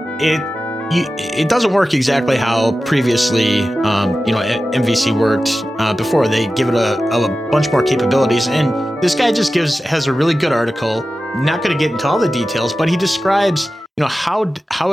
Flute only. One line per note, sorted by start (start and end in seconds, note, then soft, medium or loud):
0.05 1.06 G5 medium
1.04 1.80 F#5 soft
2.06 2.12 B4 medium
2.31 2.58 A4 soft
2.56 2.81 B4 medium
2.80 3.05 C#4 medium
3.03 3.76 B4 medium
3.77 3.83 E4 medium
4.02 4.14 G#5 soft
4.13 4.27 E5 soft
4.25 4.39 G#5 soft
4.38 4.49 E5 soft
4.50 4.64 G#5 soft
4.62 4.77 E5 soft
4.75 4.89 G#5 soft
4.88 4.99 E5 soft
5.00 5.13 C#6 soft
5.12 5.26 A5 soft
5.25 5.38 C#6 soft
5.37 5.48 A5 soft
5.49 5.63 C#6 soft
5.62 5.76 A5 soft
5.75 5.89 C#6 soft
5.88 5.98 A5 soft
5.99 6.50 A5 soft
6.49 7.00 G5 soft
6.99 7.50 E5 medium
7.48 7.98 F#5 medium
7.97 8.45 G5 medium
8.45 8.97 G5 medium
8.96 9.24 F#5 soft
9.46 9.52 F#5 soft
9.72 9.78 G5 soft
9.97 10.21 F5 soft
10.21 10.45 F5 soft
10.46 10.70 F5 soft
10.71 10.95 F5 soft
10.95 11.19 A#5 soft
11.20 11.43 A#5 soft
11.44 11.68 A#5 soft
11.69 11.91 A#5 soft
11.92 12.37 B5 soft
12.40 12.92 B5 soft
12.91 13.66 A5 soft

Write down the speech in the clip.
it you, it doesn't work exactly how previously, um, you know, MVC worked uh, before. They give it a, a bunch more capabilities, and this guy just gives has a really good article. Not going to get into all the details, but he describes, you know, how how